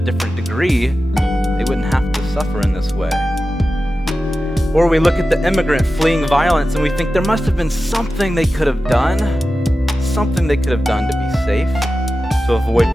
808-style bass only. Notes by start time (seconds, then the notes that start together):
Already playing: F2
0.69 C2
1.18 G1
1.92 G1
2.63 G1
3.60 D#1
4.57 D#1
5.05 D1
5.80 D1
6.50 D1
7.25 C1
7.47 D1
8.44 D1
8.92 C2
9.40 G2
9.67 C2
10.37 C2
11.34 C2
12.31 C2
12.79 F1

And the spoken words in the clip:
different degree, they wouldn't have to suffer in this way. Or we look at the immigrant fleeing violence and we think there must have been something they could have done, something they could have done to be safe, to avoid